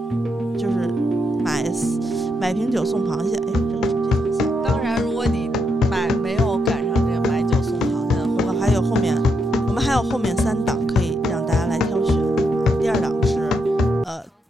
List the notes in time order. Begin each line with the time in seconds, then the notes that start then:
Already playing: G4
0.10 A#2 A#3
0.25 A#4
0.40 A#3
0.55 G4
0.69 A#3
0.83 F4
0.97 D4
1.11 F4
1.40 A#3
1.54 G4
1.82 D#3 A#3
2.11 G4
2.68 A#3
2.82 G4
2.97 A#3
3.26 G4
3.53 D#3 A#3, cajon bass, cajon slap
3.69 cajon slap
3.83 G4, cajon slap
3.97 A#3, cajon slap
4.11 cajon bass
4.25 G4, cajon slap
4.40 D#4, cajon slap
4.68 A#4, cajon bass
4.82 A#3
4.97 cajon slap
5.11 G4
5.25 D#3 A#3, cajon bass, cajon slap
5.39 cajon slap
5.54 G4, cajon slap
5.68 A#3, cajon slap
5.82 cajon bass
5.96 G4, cajon slap
6.10 A#3, cajon slap
6.38 G4, cajon bass
6.54 A#3
6.67 cajon slap
6.82 G4
6.96 A#2 A#3, cajon bass, cajon slap
7.11 cajon slap
7.24 G4, cajon slap
7.38 A#3, cajon slap
7.53 cajon bass
7.67 F4, cajon slap
7.81 D4, cajon slap
8.10 A#4, cajon bass
8.25 A#3
8.39 cajon slap
8.52 G4
8.66 A#2 A#3, cajon bass
8.96 G4, cajon slap
9.10 A#3
9.25 cajon bass
9.39 G4, cajon slap
9.53 A#3, cajon slap
9.68 cajon bass
9.81 G4, cajon bass
9.95 A#3, cajon bass
10.11 cajon slap
10.24 G4, cajon slap
10.38 D#3 A#3, cajon bass, cajon slap
10.54 cajon slap
10.67 G4, cajon slap
10.81 A#3, cajon slap
10.96 cajon bass
11.09 G4, cajon slap
11.24 D#4, cajon slap
11.52 A#4, cajon bass
11.67 A#3
11.81 cajon slap
11.95 G4
12.08 D#3 A#3, cajon bass, cajon slap
12.24 cajon slap
12.38 G4, cajon slap
12.52 A#3, cajon slap
12.66 cajon bass
12.80 G4, cajon slap
12.94 A#3, cajon slap
13.23 G4, cajon bass
13.36 A#3
13.51 cajon slap
13.65 G4
13.78 A#2 A#3, cajon bass, cajon slap
13.94 cajon slap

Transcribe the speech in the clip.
就是买买瓶酒送螃蟹。哎，我这个手机怎么下不来了？当然，如果你买没有赶上这个买酒送螃蟹的活动，还有后面，我们还有后面三档可以让大家来挑选啊。第二档是，呃，